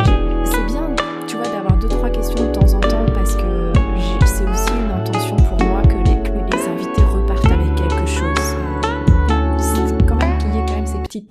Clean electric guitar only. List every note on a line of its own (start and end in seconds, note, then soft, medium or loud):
0.08 0.53 G#4 loud
0.54 0.66 B4 loud
1.00 2.83 D5 loud
2.84 3.76 D5 medium
3.76 4.22 C#5 loud
4.22 4.47 B4 medium
4.47 5.14 A4 medium
5.15 5.27 G#4 medium
5.61 6.55 F#4 medium
6.53 7.45 C#5 medium
7.46 7.92 B4 loud
7.92 8.17 A4 medium
8.16 8.67 C#5 loud
8.67 8.83 B4 loud
8.84 9.30 B4 medium
9.30 10.25 A4 medium
10.22 11.06 F#4 medium